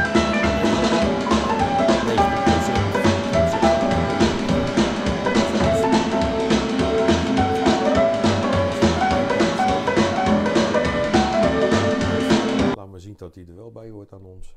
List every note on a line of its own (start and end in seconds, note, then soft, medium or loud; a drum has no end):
0.05 0.14 E3 soft
0.05 0.15 G#3 soft
0.05 0.16 D4 medium
0.05 0.15 E4 medium
0.05 0.11 B4 medium
0.05 0.11 E5 medium
0.05 0.14 E5 loud
0.05 0.11 G#5 medium
0.05 ride medium
0.15 0.33 D2 loud
0.15 0.34 E3 medium
0.15 0.34 G#3 medium
0.15 0.34 D4 medium
0.15 0.32 E4 medium
0.15 0.27 B4 medium
0.15 0.33 E5 medium
0.15 0.27 E5 medium
0.15 0.27 G#5 medium
0.15 snare loud
0.15 ride medium
0.33 0.44 E3 soft
0.33 0.44 G#3 medium
0.33 0.45 D4 medium
0.33 0.44 E4 soft
0.33 0.40 B4 medium
0.33 0.43 D5 medium
0.33 0.40 E5 medium
0.33 0.40 G#5 medium
0.33 snare soft
0.33 ride medium
0.43 0.62 C#2 loud
0.43 0.63 E2 medium
0.43 0.63 B2 medium
0.43 0.63 E3 medium
0.43 0.63 G#3 medium
0.43 0.63 D4 medium
0.43 0.61 E4 medium
0.43 0.55 B4 medium
0.43 1.00 E5 loud
0.43 0.55 E5 medium
0.43 0.56 G#5 medium
0.43 kick loud
0.43 snare medium
0.63 0.72 E3 soft
0.63 0.73 G#3 soft
0.63 0.74 D4 medium
0.63 0.73 E4 medium
0.63 0.69 B4 medium
0.63 0.69 E5 medium
0.63 0.69 G#5 medium
0.63 muted upright bass stroke medium
0.63 snare medium
0.73 0.91 B1 medium
0.73 0.92 E3 medium
0.73 0.92 G#3 medium
0.73 0.92 D4 medium
0.73 0.90 E4 medium
0.73 0.84 B4 medium
0.73 0.84 E5 medium
0.73 0.84 G#5 loud
0.73 kick medium
0.73 snare medium
0.82 snare loud
0.91 1.01 E3 medium
0.91 1.03 G#3 medium
0.91 1.02 D4 medium
0.91 1.02 E4 medium
0.91 0.98 B4 medium
0.91 0.98 E5 medium
0.91 0.98 G#5 loud
0.91 snare medium
1.02 1.20 A1 medium
1.02 1.21 A2 medium
1.02 1.21 E3 medium
1.02 1.76 G3 medium
1.02 1.21 G3 medium
1.02 1.77 B3 medium
1.02 1.77 C#4 medium
1.02 1.21 C#4 loud
1.02 1.19 E4 medium
1.02 kick loud
1.02 ride medium
1.20 1.32 C#4 medium
1.20 1.31 E4 medium
1.20 muted upright bass stroke medium
1.20 ride medium
1.24 1.31 G3 soft
1.24 1.29 B5 medium
1.30 1.49 C#2 loud
1.30 1.49 E3 medium
1.30 1.50 G3 medium
1.30 1.50 C#4 medium
1.30 1.48 E4 medium
1.30 1.49 C6 loud
1.30 snare loud
1.30 ride medium
1.49 1.60 G3 soft
1.49 1.60 C#4 soft
1.49 1.60 E4 soft
1.49 1.59 A5 loud
1.49 muted upright bass stroke medium
1.49 ride medium
1.59 1.78 A1 loud
1.59 1.78 A2 medium
1.59 1.79 E3 medium
1.59 1.79 G3 medium
1.59 1.78 C#4 medium
1.59 1.76 E4 medium
1.59 1.78 G5 medium
1.59 kick loud
1.59 ride medium
1.78 1.87 G3 soft
1.78 1.88 G3 medium
1.78 1.88 B3 soft
1.78 1.88 C#4 medium
1.78 1.89 C#4 medium
1.78 1.88 E4 medium
1.78 1.89 E5 medium
1.78 muted upright bass stroke medium
1.78 ride medium
1.88 2.07 B1 medium
1.88 2.07 E3 medium
1.88 2.08 G3 medium
1.88 2.08 C#4 medium
1.88 2.05 E4 medium
1.88 2.07 C5 medium
1.88 kick medium
1.88 snare loud
1.88 ride medium
2.07 2.17 G3 soft
2.07 2.18 C#4 medium
2.07 2.17 E4 medium
2.07 2.17 A4 medium
2.07 snare soft
2.07 ride medium
2.17 2.35 C#2 medium
2.17 2.36 A2 medium
2.17 2.36 E3 medium
2.17 2.62 G3 medium
2.17 2.37 G3 medium
2.17 2.63 B3 medium
2.17 2.63 C#4 medium
2.17 2.37 C#4 medium
2.17 2.35 E4 medium
2.17 2.74 G4 loud
2.17 kick loud
2.17 ride medium
2.36 2.47 G3 soft
2.36 2.47 C#4 soft
2.36 2.46 E4 medium
2.36 muted upright bass stroke medium
2.36 ride medium
2.46 2.64 E2 medium
2.46 2.65 E3 medium
2.46 2.66 G3 medium
2.46 2.65 C#4 medium
2.46 2.64 E4 medium
2.46 snare medium
2.46 ride medium
2.65 2.76 G3 soft
2.65 2.76 C#4 medium
2.65 2.75 E4 medium
2.65 ride medium
2.75 2.93 G2 medium
2.75 2.94 A2 medium
2.75 2.95 E3 medium
2.75 2.95 G3 medium
2.75 2.94 C#4 medium
2.75 2.93 E4 medium
2.75 kick loud
2.75 ride medium
2.93 3.03 G3 medium
2.93 3.05 G3 soft
2.93 3.03 B3 soft
2.93 3.04 C#4 medium
2.93 3.05 C#4 medium
2.93 3.04 E4 medium
2.93 3.04 B4 loud
2.93 ride medium
3.04 3.22 F#2 medium
3.04 3.23 E3 medium
3.04 3.24 G3 medium
3.04 3.23 C#4 medium
3.04 3.21 E4 medium
3.04 3.33 C#5 medium
3.04 kick medium
3.04 snare loud
3.04 ride medium
3.22 3.33 G3 soft
3.22 3.34 C#4 medium
3.22 3.33 E4 medium
3.22 snare soft
3.22 ride medium
3.33 3.51 E2 medium
3.33 3.52 A2 medium
3.33 3.52 E3 medium
3.33 3.53 G3 loud
3.33 3.52 C#4 medium
3.33 3.50 E4 medium
3.33 3.52 E5 medium
3.33 kick loud
3.33 ride medium
3.51 3.62 G3 soft
3.51 3.63 C#4 medium
3.51 3.62 E4 medium
3.51 3.63 A5 medium
3.51 ride medium
3.61 3.80 D2 loud
3.61 3.80 E3 medium
3.61 3.81 G3 medium
3.61 3.81 C#4 medium
3.61 3.79 E4 medium
3.61 4.16 G4 medium
3.61 4.19 E5 loud
3.61 snare loud
3.61 ride medium
3.80 3.98 G3 medium
3.80 3.91 G3 soft
3.80 3.98 B3 medium
3.80 3.92 C#4 soft
3.80 3.98 C#4 medium
3.80 3.91 E4 medium
3.80 muted upright bass stroke medium
3.80 ride medium
3.91 4.09 E2 loud
3.91 4.10 A2 medium
3.91 4.10 E3 medium
3.91 4.10 G3 medium
3.91 4.10 C#4 medium
3.91 4.08 E4 medium
3.91 kick loud
3.91 ride medium
4.09 4.19 G3 medium
4.09 4.20 C#4 medium
4.09 4.20 E4 medium
4.09 ride medium
4.19 4.37 D2 medium
4.19 4.38 E3 medium
4.19 4.39 G3 medium
4.19 4.38 C#4 medium
4.19 4.36 E4 medium
4.19 kick medium
4.19 snare loud
4.19 ride medium
4.38 4.48 G3 medium
4.38 4.49 C#4 medium
4.38 4.48 E4 medium
4.38 ride medium
4.49 4.66 C#2 loud
4.49 4.67 A2 medium
4.49 4.68 E3 loud
4.49 5.23 G3 medium
4.49 4.68 G3 loud
4.49 5.24 B3 medium
4.49 5.24 C#4 medium
4.49 4.67 C#4 loud
4.49 4.66 E4 loud
4.49 kick loud
4.49 ride medium
4.67 4.77 G3 medium
4.67 4.78 C#4 medium
4.67 4.77 E4 medium
4.67 muted upright bass stroke medium
4.67 ride medium
4.77 4.95 B1 medium
4.77 4.96 E3 medium
4.77 4.97 G3 medium
4.77 4.96 C#4 medium
4.77 4.94 E4 medium
4.77 snare loud
4.77 ride medium
4.95 5.06 G3 soft
4.95 5.07 C#4 medium
4.95 5.06 E4 medium
4.95 ride medium
5.06 5.25 A1 medium
5.06 5.25 A2 medium
5.06 5.25 E3 medium
5.06 5.26 G3 medium
5.06 5.26 C#4 medium
5.06 5.24 E4 loud
5.06 kick loud
5.06 ride medium
5.25 5.34 G3 soft
5.25 5.35 G3 soft
5.25 5.35 B3 soft
5.25 5.35 C#4 medium
5.25 5.36 C#4 soft
5.25 5.35 E4 medium
5.25 5.36 B4 medium
5.25 muted upright bass stroke medium
5.25 ride medium
5.35 5.53 E1 medium
5.35 5.54 E3 medium
5.35 5.54 G3 medium
5.35 5.54 C#4 medium
5.35 5.53 E4 medium
5.35 5.64 C#5 medium
5.35 kick medium
5.35 snare loud
5.35 ride medium
5.54 5.64 G3 soft
5.54 5.65 C#4 soft
5.54 5.64 E4 medium
5.54 snare medium
5.60 5.82 F#1 medium
5.60 5.83 D3 medium
5.60 kick loud
5.60 floor tom medium
5.60 ride medium
5.65 5.83 A3 medium
5.65 5.83 C4 medium
5.65 5.81 F#4 loud
5.65 5.83 E5 medium
5.82 5.92 A3 soft
5.82 5.94 C4 medium
5.82 5.93 F#4 medium
5.82 5.92 A5 medium
5.82 muted upright bass stroke medium
5.82 ride medium
5.92 6.10 A1 loud
5.92 6.11 D3 medium
5.92 6.12 A3 medium
5.92 6.11 C4 medium
5.92 6.09 F#4 medium
5.92 6.49 A5 medium
5.92 snare loud
5.92 ride medium
6.10 6.78 F#3 medium
6.10 6.21 A3 soft
6.10 6.78 C4 medium
6.10 6.22 C4 soft
6.10 6.79 E4 medium
6.10 6.21 F#4 medium
6.10 muted upright bass stroke medium
6.10 ride medium
6.21 6.39 B1 medium
6.21 6.40 D3 medium
6.21 6.41 A3 medium
6.21 6.40 C4 medium
6.21 6.38 F#4 medium
6.21 kick loud
6.21 ride medium
6.39 6.49 A3 medium
6.39 6.50 C4 medium
6.39 6.50 F#4 medium
6.39 ride medium
6.49 6.68 C2 loud
6.49 6.69 D3 medium
6.49 6.69 A3 medium
6.49 6.69 C4 medium
6.49 6.67 F#4 medium
6.49 kick medium
6.49 snare loud
6.49 ride medium
6.68 6.78 A3 soft
6.68 6.79 C4 medium
6.68 6.79 F#4 medium
6.68 muted upright bass stroke medium
6.68 ride medium
6.78 6.97 D2 medium
6.78 6.98 D3 medium
6.78 6.96 F#3 medium
6.78 6.98 A3 medium
6.78 6.97 C4 soft
6.78 6.98 C4 medium
6.78 6.97 E4 medium
6.78 6.96 F#4 loud
6.78 kick loud
6.78 ride loud
6.98 7.91 F#3 medium
6.98 7.08 A3 medium
6.98 7.91 C4 medium
6.98 7.09 C4 medium
6.98 7.92 E4 medium
6.98 7.08 F#4 medium
6.98 ride medium
7.07 7.27 E2 loud
7.07 7.27 D3 medium
7.07 7.27 A3 medium
7.07 7.27 C4 medium
7.07 7.25 F#4 medium
7.07 snare loud
7.07 ride medium
7.26 7.36 A3 soft
7.26 7.37 C4 medium
7.26 7.37 F#4 medium
7.26 muted upright bass stroke medium
7.26 ride medium
7.37 7.55 F#2 loud
7.37 7.56 D3 medium
7.37 7.56 A3 medium
7.37 7.56 C4 medium
7.37 7.54 F#4 medium
7.37 7.66 F#5 loud
7.37 kick loud
7.37 ride medium
7.55 7.66 A3 soft
7.55 7.67 C4 soft
7.55 7.66 F#4 medium
7.55 ride medium
7.62 7.84 A#2 medium
7.62 7.85 D3 medium
7.62 7.65 F5 medium
7.62 kick medium
7.62 snare loud
7.62 ride medium
7.67 7.85 A3 medium
7.67 7.85 C4 medium
7.67 7.83 F#4 medium
7.67 7.85 F#5 medium
7.81 7.95 F#4 medium
7.81 7.83 C#5 medium
7.85 7.96 A3 soft
7.85 7.96 C4 medium
7.85 7.95 D5 medium
7.85 muted upright bass stroke medium
7.85 snare soft
7.85 ride medium
7.92 8.14 A2 medium
7.92 8.13 A2 loud
7.92 8.14 E3 medium
7.92 8.42 G3 medium
7.92 7.94 D#5 medium
7.92 kick loud
7.92 ride medium
7.96 8.14 G3 medium
7.96 8.42 B3 medium
7.96 8.42 C#4 medium
7.96 8.14 C#4 medium
7.96 8.12 E4 medium
7.96 8.42 E5 loud
8.13 8.24 G3 soft
8.13 8.25 C#4 medium
8.13 8.24 E4 medium
8.13 muted upright bass stroke medium
8.13 ride medium
8.24 8.42 G2 medium
8.24 8.43 E3 medium
8.24 8.43 G3 medium
8.24 8.43 C#4 medium
8.24 8.41 E4 medium
8.24 snare loud
8.24 ride medium
8.42 8.52 G3 medium
8.42 8.53 G3 soft
8.42 8.52 B3 soft
8.42 8.53 C#4 medium
8.42 8.53 E4 medium
8.42 8.52 C#5 loud
8.42 muted upright bass stroke medium
8.42 ride medium
8.49 8.71 F#2 loud
8.49 8.71 A2 medium
8.49 8.72 E3 medium
8.49 8.52 C5 medium
8.49 kick loud
8.49 ride medium
8.54 8.72 G3 medium
8.54 8.71 C#4 medium
8.54 8.69 E4 medium
8.54 8.81 C#5 loud
8.71 8.81 G3 soft
8.71 8.83 C#4 soft
8.71 8.82 E4 medium
8.71 muted upright bass stroke medium
8.71 ride medium
8.81 9.00 E2 medium
8.81 9.00 E3 medium
8.81 9.01 G3 medium
8.81 9.00 C#4 medium
8.81 8.98 E4 medium
8.81 kick medium
8.81 snare loud
8.81 ride medium
8.97 9.11 E4 medium
8.97 8.99 F5 medium
8.97 snare soft
8.97 ride medium
9.01 9.10 G3 soft
9.01 9.10 C#4 medium
9.01 9.11 F#5 loud
9.10 9.28 C#2 loud
9.10 9.29 A2 medium
9.10 9.30 E3 medium
9.10 9.33 G3 medium
9.10 9.30 G3 medium
9.10 9.33 B3 medium
9.10 9.29 C#4 medium
9.10 9.33 C#4 medium
9.10 9.28 E4 medium
9.10 9.30 C#5 loud
9.10 kick loud
9.10 ride medium
9.29 9.39 G3 soft
9.29 9.40 C#4 medium
9.29 9.40 E4 medium
9.29 9.40 B4 medium
9.29 muted upright bass stroke soft
9.29 ride medium
9.39 9.58 A1 medium
9.39 9.58 E3 medium
9.39 9.59 G3 medium
9.39 9.58 C#4 medium
9.39 9.55 E4 medium
9.39 9.58 C#5 medium
9.39 snare loud
9.39 ride medium
9.57 9.67 G3 soft
9.57 9.68 C#4 soft
9.57 9.68 E4 medium
9.57 9.69 F#5 loud
9.57 muted upright bass stroke medium
9.57 ride medium
9.67 9.86 G1 loud
9.67 9.87 A2 medium
9.67 9.87 E3 medium
9.67 9.87 G3 medium
9.67 9.86 C#4 medium
9.67 9.84 E4 medium
9.67 9.87 C#5 medium
9.67 kick loud
9.67 ride loud
9.85 9.97 G3 soft
9.85 9.98 C#4 medium
9.85 9.97 E4 medium
9.85 9.98 B4 loud
9.85 muted upright bass stroke soft
9.85 ride medium
9.97 10.16 F#1 medium
9.97 10.16 E3 medium
9.97 10.17 G3 medium
9.97 10.16 C#4 medium
9.97 10.14 E4 medium
9.97 10.16 C#5 medium
9.97 kick medium
9.97 snare loud
9.97 ride medium
10.13 10.26 E4 medium
10.13 10.14 F5 medium
10.13 muted upright bass stroke medium
10.13 ride medium
10.17 10.26 G3 soft
10.17 10.27 C#4 medium
10.17 10.27 F#5 loud
10.25 10.45 E1 loud
10.25 10.45 E2 medium
10.25 10.45 B2 medium
10.25 10.45 E3 medium
10.25 10.72 F#3 medium
10.25 10.45 G#3 loud
10.25 10.72 G#3 medium
10.25 10.44 D4 medium
10.25 10.73 D4 medium
10.25 10.43 E4 medium
10.25 10.45 C#5 medium
10.25 kick loud
10.25 ride medium
10.44 10.53 E3 soft
10.44 10.54 G#3 soft
10.44 10.56 D4 medium
10.44 10.55 E4 medium
10.44 10.56 B4 medium
10.44 muted upright bass stroke medium
10.44 ride medium
10.55 10.74 G#1 loud
10.55 10.74 E3 medium
10.55 10.74 G#3 medium
10.55 10.73 D4 medium
10.55 10.72 E4 medium
10.55 10.74 C#5 medium
10.55 snare loud
10.55 ride medium
10.73 10.84 E3 soft
10.73 10.85 G#3 soft
10.73 10.85 D4 medium
10.73 10.84 E4 medium
10.73 11.01 B4 medium
10.73 11.03 D5 medium
10.73 muted upright bass stroke medium
10.73 ride medium
10.84 11.03 B1 loud
10.84 11.03 E2 medium
10.84 11.03 B2 medium
10.84 11.04 E3 medium
10.84 11.04 G#3 medium
10.84 11.03 D4 medium
10.84 11.01 E4 medium
10.84 kick loud
10.84 ride medium
11.03 11.11 E3 soft
11.03 11.13 G#3 soft
11.03 11.14 D4 medium
11.03 11.13 E4 medium
11.03 ride medium
11.13 11.32 C#2 loud
11.13 11.32 E3 medium
11.13 11.33 G#3 medium
11.13 11.31 D4 medium
11.13 11.30 E4 medium
11.13 11.32 F#5 medium
11.13 kick medium
11.13 snare loud
11.13 ride medium
11.31 11.41 E3 soft
11.31 11.42 G#3 medium
11.31 11.43 D4 medium
11.31 11.42 E4 medium
11.31 11.43 E5 medium
11.31 muted upright bass stroke medium
11.31 snare soft
11.31 ride medium
11.41 11.61 D2 loud
11.41 11.61 D3 medium
11.41 11.64 E3 medium
11.41 11.65 F#3 medium
11.41 11.61 A3 medium
11.41 11.65 C4 medium
11.41 11.62 C4 medium
11.41 11.59 F#4 medium
11.41 11.61 D5 medium
11.41 kick loud
11.41 ride medium
11.61 11.71 A3 soft
11.61 11.73 C4 soft
11.61 11.71 F#4 soft
11.61 12.45 F#4 medium
11.61 12.46 D5 loud
11.61 ride medium
11.71 11.90 G2 loud
11.71 11.90 D3 medium
11.71 11.91 A3 medium
11.71 11.90 C4 medium
11.71 11.88 F#4 medium
11.71 snare loud
11.71 ride medium
11.89 12.00 A3 soft
11.89 12.01 C4 medium
11.89 12.00 F#4 medium
11.89 ride medium
12.00 12.19 F#2 medium
12.00 12.19 D3 medium
12.00 12.20 A3 loud
12.00 12.19 C4 loud
12.00 12.17 F#4 loud
12.00 kick loud
12.00 ride medium
12.19 12.30 A3 medium
12.19 12.30 C4 medium
12.19 12.30 F#4 medium
12.19 ride medium
12.30 12.48 B2 loud
12.30 12.49 D3 medium
12.30 12.49 A3 medium
12.30 12.49 C4 medium
12.30 12.47 F#4 medium
12.30 kick medium
12.30 snare loud
12.30 ride medium
12.48 12.60 A3 medium
12.48 12.60 C4 medium
12.48 12.59 F#4 medium
12.48 muted upright bass stroke medium
12.48 ride medium
12.58 12.74 A2 medium
12.58 12.74 A2 loud
12.58 12.74 C#3 medium
12.58 12.74 E3 medium
12.58 12.74 G3 medium
12.58 12.74 G3 loud
12.58 12.74 B3 medium
12.58 12.74 C#4 loud
12.58 12.74 E4 loud
12.58 kick loud
12.58 ride medium